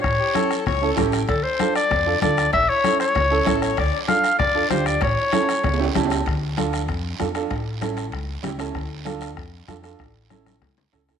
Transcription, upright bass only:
\new Staff \with { instrumentName = "Upright bass" } { \clef bass \time 4/4 \key d \minor \tempo 4 = 193 a,,8 r4. cis,4 a,,4 | d,8 r4. f,4 d,4 | a,,8 r4. cis,4 a,,4 | d,8 r4. f,4 d,4 |
a,,8 r4. cis,4 cis,4 | d,2 f,4 f,4 | a,,2 cis,4 cis,4 | d,2 f,4 f,4 |
a,,2 cis,4 cis,4 | }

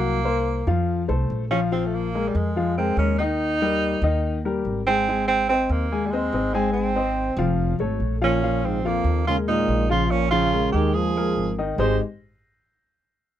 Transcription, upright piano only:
\new Staff \with { instrumentName = "Upright piano" } { \time 4/4 \key aes \major \tempo 4 = 143 <fis fis' fis''>8 <bes bes' c''>4 <f f' f''>4 <a a' c''>4 <f f' f''>8 | <f f' f''>4 <aes aes' bes'>4 <f f' f''>8 <aes aes' bes'>8 <aes aes' bes'>8 <ees ees' ees''>8~ | <ees ees' ees''>8 <g g' bes'>4 <ees ees' ees''>4 <g g' bes'>4 <aes aes' aes''>8 | <aes aes' aes''>4 <c' c'' ees''>4 <aes aes' aes''>8 <c' c'' ees''>8 <c' c'' ees''>8 <aes aes' aes''>8~ |
<aes aes' aes''>8 <c' c'' ees''>4 <f f' f''>4 <a a' cis''>4 <f f' f''>8 | <f f' f''>4 <f f' f''>4 <aes aes' bes'>8 <aes aes' bes'>4 <f f' f''>8~ | <f f' f''>8 <f f' f''>8 <aes aes' bes'>8 <aes aes' bes'>4 <aes aes' bes'>4 <ees ees' ees''>8 | <aes ees' g' aes' c'' ees''>8 r2. r8 | }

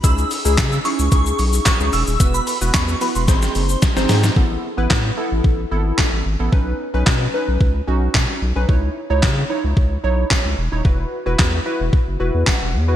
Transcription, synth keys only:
\new Staff \with { instrumentName = "Synth keys" } { \time 4/4 \key cis \minor \tempo 4 = 111 << { r1 | r1 | r1 | r1 |
r1 | r2. fis''4 | } \\ { <cis' dis' e' gis'>8 r16 <cis' dis' e' gis'>8 r16 <cis' dis' e' gis'>8 <cis' dis' e' gis'>4 r16 <cis' dis' e' gis'>8 r16 | <b e' fis' b'>8 r16 <b e' fis' b'>8 r16 <b e' fis' b'>8 <bis dis' gis' bis'>4 r16 <bis dis' gis' bis'>8 r16 | <b e' a'>8 r16 <b e' b'>8 r16 <b e' a'>8. r16 <b e' a'>4 r16 <b e' a'>16 | <cis' dis' b'>8 r16 <cis' dis' b'>8 r16 <cis' dis' b'>8. r16 <cis' dis' fis'>4 r16 <cis' dis' b'>16 |
<dis' e' cis''>8 r16 <dis' e' cis''>8 r16 <dis' e' cis''>8. r16 <dis' e' cis''>4 r16 <dis' e' cis''>16 | <e' fis' b'>8 r16 <e' fis' b'>8 r16 <e' fis' b'>8. r16 <e' fis' b'>4 r16 <e' fis' b'>16 | } >> }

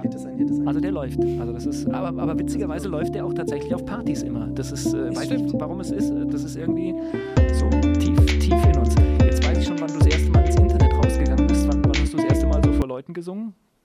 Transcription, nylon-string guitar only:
\new Staff \with { instrumentName = "Nylon-string guitar" } { \time 4/4 \key d \minor \tempo 4 = 131 c'8. d'16 d'4 r8 f'4 d'8 | c'8. d'16 d'4 r8 f'4 a'8 | c'8. d'16 d'4 r8 e'4 d'8 | c'8. d'16 d'4 r8 e'4 g'8 |
c'8. d'16 d'4 r8 f'4 d'8 | c'8. d'16 d'4 r8 f'4 a'8 | c'8. d'16 d'4 r8 e'4 d'8 | }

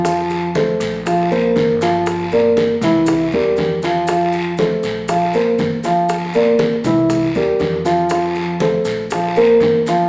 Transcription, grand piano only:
\new Staff \with { instrumentName = "Grand piano" } { \time 4/4 \key f \major \tempo 4 = 119 <f f' f''>4 <a a' c''>4 <f f' f''>8 <bes bes' c''>4 <f f' f''>8~ | <f f' f''>8 <bes bes' d''>4 <e e' e''>4 <g g' bes'>4 <f f' f''>8 | <f f' f''>4 <a a' c''>4 <f f' f''>8 <bes bes' c''>4 <f f' f''>8~ | <f f' f''>8 <bes bes' d''>4 <e e' e''>4 <g g' bes'>4 <f f' f''>8 |
<f f' f''>4 <a a' c''>4 <f f' f''>8 <bes bes' c''>4 <f f' f''>8 | }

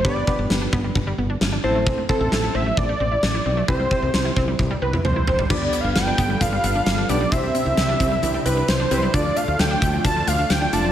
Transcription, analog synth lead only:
\new Staff \with { instrumentName = "Analog synth lead" } { \time 4/4 \key c \major \tempo 4 = 132 d''4 r2. | r8 a'4 e''8 d''2 | c''2~ c''8 b'8 c''4 | \tuplet 3/2 { d''4 f''8 } g''4 f''4. d''8 |
e''2~ e''8 b'8 c''4 | d''8 f''8 g''4 a''8 f''8 g''8 a''8 | }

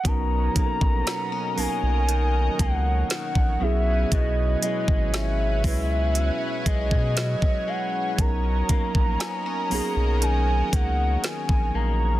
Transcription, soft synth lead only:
\new Staff \with { instrumentName = "Soft synth lead" } { \time 4/4 \key b \major \tempo 4 = 59 ais''4. gis''4 fis''8 fis''8 e''8 | dis''8 dis''8 e''4. dis''4 fis''8 | ais''2 gis''8 fis''8 gis''8 ais''8 | }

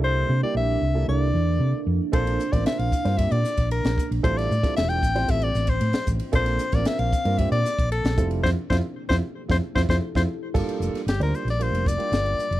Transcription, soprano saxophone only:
\new Staff \with { instrumentName = "Soprano saxophone" } { \time 4/4 \key g \dorian \tempo 4 = 114 c''8. d''16 e''4 d''4. r8 | c''8. d''16 e''16 f''8. e''16 d''8. bes'8. r16 | c''16 d''8. e''16 g''8. e''16 d''8 c''8. r8 | c''8. d''16 e''16 f''8. e''16 d''8. a'8. r16 |
c''16 r16 c''16 r8 c''16 r8 c''16 r16 c''16 c''16 r16 c''16 r8 | r4 g'16 bes'16 c''16 d''16 c''8 d''4. | }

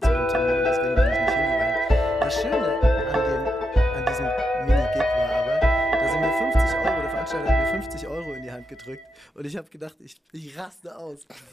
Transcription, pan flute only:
\new Staff \with { instrumentName = "Pan flute" } { \time 6/8 \key e \minor \tempo 4. = 65 b'4. e''4. | d''4. c''4 r8 | b'4. dis''4. | e''4. e''4 r8 |
e''8 r2 r8 | }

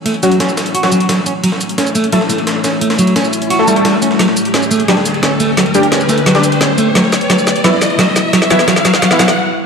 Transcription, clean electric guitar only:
\new Staff \with { instrumentName = "Clean electric guitar" } { \clef bass \time 4/4 \key g \lydian \tempo 4 = 174 a8 fis8 cis'8 r8 fis'8 fis8 fis8 cis'8 | fis8 r8 cis'8 a8 fis8 a8 r8 cis'8 | a8 fis8 cis'8 r8 fis'8 g8 g8 cis'8 | fis8 r8 cis'8 a8 fis8 r8 cis'8 a8 |
fis8 r8 cis'8 a8 fis8 r8 cis'8 a8 | fis8 r8 fis8 r8 fis8 r8 fis8 r8 | fis8 fis8 fis8 fis8 fis8 fis8 r4 | }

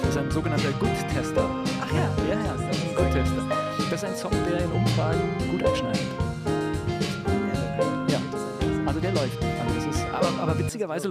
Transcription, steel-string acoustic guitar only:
\new Staff \with { instrumentName = "Steel-string acoustic guitar" } { \time 4/4 \key ees \mixolydian \tempo 4 = 112 ees'8 r16 f'16 r8 f'8 ees'8 f'16 r4 r16 | ees'8 r16 f'16 r8 f'8 c'8 ees'16 r4 r16 | ees'8 r16 f'16 r8 f'8 c'8 ees'16 r4 r16 | ees'8 r16 f'16 r8 f'8 des'8 ees'16 r4 r16 |
ees'8 r16 f'16 r8 f'8 ees'8 f'16 r4 r16 | }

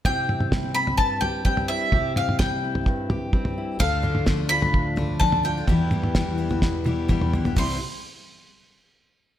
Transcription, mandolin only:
\new Staff \with { instrumentName = "Mandolin" } { \time 4/4 \key c \major \tempo 4 = 128 g''4. b''8 a''8 g''8 g''8 e''8~ | e''8 f''8 g''2~ g''8 r8 | f''4 r8 b''4. a''8 g''8~ | g''2.~ g''8 r8 |
c'''8 r2. r8 | }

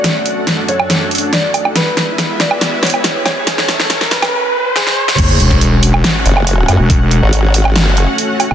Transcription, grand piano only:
\new Staff \with { instrumentName = "Grand piano" } { \time 4/4 \key fis \minor \tempo 4 = 140 d''4. cis''4. d''8 r8 | b'4. d''8 r8 cis''8 r8 cis''8~ | cis''4. b'4. gis'8 r8 | r1 |
r1 | }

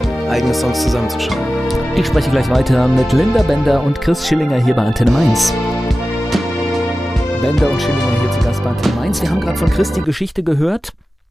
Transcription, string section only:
\new Staff \with { instrumentName = "String section" } { \time 6/8 \key bes \major \tempo 4. = 48 << { bes'4 a'8 bes'4 g'8 | a'2 r4 | a'4 bes'4. c''8 | d''4 r2 | } \\ { <ees' g'>4. <d' e'>4. | <c' f'>2 r4 | <d' f'>4 <d' f'>4. r8 | <f' b'>4. r4. | } >> }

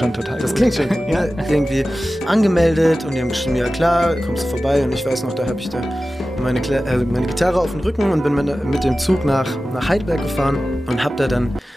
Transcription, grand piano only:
\new Staff \with { instrumentName = "Grand piano" } { \time 4/4 \key d \mixolydian \tempo 4 = 165 <g d' fis''>4. r8 <g d' g'>16 r16 <g d' fis'>4 r16 <g d' fis'>16 | <b cis' g'>4. r8 <b cis' g'>16 r16 <b cis' g'>4 r16 <b cis' e'>16 | <c' e' fis'>4. r8 <c' e' fis'>16 r16 <c' e' fis'>4 r16 <c' e' a'>16 | <c' e' fis'>4. r8 <c' e' fis'>16 r16 <c' e' fis'>4 r16 <c' e' fis'>16 |
<c' e' fis'>4. r8 <c' e' a'>16 r16 <c' e' a'>4 r16 <c' e' a'>16 | <b f' a'>4. r8 <b f' a'>16 r16 <b f' b'>4 r16 <b f' a'>16 | <c' e' fis'>4. r8 <c' e' a'>16 r16 <c' e' fis'>4 r16 <c' e' fis'>16 | <a c' g'>4. r8 <c' e' fis'>16 r16 <c' e' fis'>4 r16 <c' e' fis'>16 | }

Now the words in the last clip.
schon total das gut. klingt schon gut. ne? Irgendwie angemeldet und die haben geschrieben, ja klar, kommst du vorbei. Und ich weiß noch, da habe ich da meine, äh, meine Gitarre auf dem Rücken und bin mit, mit dem Zug nach, nach Heidelberg gefahren und habe da dann